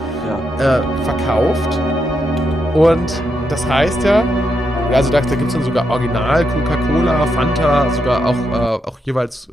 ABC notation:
X:1
M:4/4
L:1/8
Q:1/4=83
K:Cblyd
V:1 name="Violin section"
e8 | =d8 | =d8 |]
V:2 name="Felt piano"
z2 d6 | z4 z [Ff]3- | [Ff]3 z4 z |]
V:3 name="Viola section"
[DG]8 | [=B,^F]8 | [=B,^F]8 |]
V:4 name="Cello section" clef=bass
E,,8 | =B,,8 | =B,,8 |]
V:5 name="Double bass section" clef=bass
E,,8 | =B,,,8 | =B,,,8 |]
V:6 name="Synth drone" clef=bass
E,,8 | =B,,,8 | =B,,,8 |]